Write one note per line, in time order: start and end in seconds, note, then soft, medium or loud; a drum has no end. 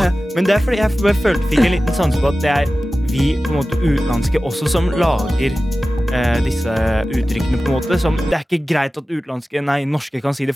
0.00 0.16 F#1 loud
0.00 1.05 F#3 medium
0.00 1.06 C#4 medium
0.00 1.06 D#4 medium
0.00 1.07 A#4 medium
0.00 kick loud
0.00 low conga medium
0.00 shaker medium
0.30 shaker medium
0.45 cross-stick loud
0.45 high conga medium
0.45 shaker medium
0.55 kick loud
0.55 shaker medium
0.72 high conga medium
0.82 1.02 A#1 loud
0.82 shaker medium
0.98 high conga medium
0.98 shaker medium
1.06 1.28 B1 loud
1.06 2.10 F#3 medium
1.06 2.11 B3 medium
1.06 2.12 D#4 medium
1.06 kick loud
1.06 low conga medium
1.06 shaker medium
1.11 2.13 A#4 medium
1.34 1.66 F#1 medium
1.34 cross-stick medium
1.34 high conga medium
1.34 shaker medium
1.51 shaker medium
1.61 1.86 F#5 medium
1.61 kick medium
1.61 cross-stick medium
1.61 high conga medium
1.61 shaker medium
1.77 1.96 G#1 medium
1.77 high conga medium
1.87 2.12 D#5 medium
1.87 cross-stick medium
1.87 high conga medium
1.87 shaker medium
2.03 2.11 C#2 loud
2.03 shaker medium
2.11 2.45 D#2 loud
2.11 3.16 F#3 medium
2.11 3.17 C#4 medium
2.11 3.18 D#4 medium
2.11 kick loud
2.11 low conga medium
2.11 shaker medium
2.16 3.18 A#4 medium
2.40 shaker medium
2.56 2.75 D#2 loud
2.56 kick medium
2.56 cross-stick loud
2.56 high conga medium
2.56 shaker medium
2.66 kick loud
2.66 shaker medium
2.83 high conga medium
2.92 3.12 A#1 medium
2.92 shaker medium
3.08 high conga medium
3.08 shaker medium
3.18 3.59 C#2 loud
3.18 3.97 F3 medium
3.18 3.98 B3 medium
3.18 3.98 D#4 medium
3.18 3.99 A#4 medium
3.18 kick loud
3.18 low conga medium
3.18 shaker medium
3.45 cross-stick medium
3.45 high conga medium
3.45 shaker medium
3.61 shaker medium
3.72 kick medium
3.72 cross-stick medium
3.72 high conga medium
3.72 shaker medium
3.87 4.00 G#1 loud
3.87 high conga medium
3.96 4.37 F#1 loud
3.96 5.26 F#3 medium
3.96 5.27 C#4 medium
3.96 5.28 D#4 medium
3.96 cross-stick medium
3.96 high conga medium
3.96 shaker medium
4.01 4.76 A#4 medium
4.13 shaker medium
4.25 kick loud
4.25 low conga medium
4.25 shaker medium
4.51 shaker medium
4.66 kick medium
4.66 cross-stick loud
4.66 high conga medium
4.66 shaker medium
4.76 4.92 F4 medium
4.76 4.92 A#4 medium
4.76 kick loud
4.76 shaker medium
4.92 5.03 G#4 medium
4.92 5.03 C#5 medium
4.92 high conga medium
5.03 5.23 A#1 medium
5.03 5.18 A#4 medium
5.03 5.18 D#5 medium
5.03 shaker medium
5.19 5.44 C#5 medium
5.19 5.44 F#5 medium
5.19 high conga medium
5.19 shaker medium
5.27 5.49 B1 loud
5.27 6.31 F#3 medium
5.27 6.33 B3 medium
5.27 6.33 D#4 medium
5.27 kick loud
5.27 low conga medium
5.27 shaker medium
5.32 6.34 A#4 medium
5.56 5.87 F#1 medium
5.56 high conga medium
5.56 shaker medium
5.72 shaker medium
5.82 kick medium
5.82 cross-stick medium
5.82 high conga medium
5.82 shaker medium
5.98 6.17 G#1 medium
5.98 high conga medium
6.08 cross-stick medium
6.08 high conga medium
6.08 shaker medium
6.24 6.32 C#2 loud
6.24 shaker medium
6.32 6.66 D#2 loud
6.32 7.37 F#3 medium
6.32 7.38 C#4 medium
6.32 7.39 D#4 medium
6.32 kick loud
6.32 riser medium
6.32 low conga medium
6.32 shaker medium
6.37 7.39 A#4 medium
6.61 shaker medium
6.77 6.96 D#2 loud
6.77 kick medium
6.77 cross-stick loud
6.77 high conga medium
6.77 shaker medium
6.87 kick loud
6.87 shaker medium
7.04 high conga medium
7.13 7.33 A#1 medium
7.13 shaker medium
7.29 high conga medium
7.29 shaker medium
7.39 7.79 C#2 loud
7.39 8.19 F3 medium
7.39 8.19 B3 medium
7.39 8.19 D#4 medium
7.39 8.20 A#4 medium
7.39 kick loud
7.39 low conga medium
7.39 shaker medium
7.66 cross-stick medium
7.66 high conga medium
7.66 shaker medium
7.82 shaker medium
7.93 kick medium
7.93 cross-stick medium
7.93 high conga medium
7.93 shaker medium
8.08 8.21 G#1 loud
8.08 high conga medium
8.16 8.32 F#1 loud
8.16 8.32 F#3 medium
8.16 8.32 C#4 medium
8.16 8.32 D#4 medium
8.16 cross-stick medium
8.16 high conga medium
8.16 shaker medium
8.21 8.28 A4 medium
8.28 8.32 A#4 medium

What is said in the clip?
Men det er fordi jeg følte fikk en liten sanse på at det er vi på en måte utenlandske også som lager eh, disse uttrykkene. på en måte som, Det er ikke greit at utenlandske Nei, norske kan si det,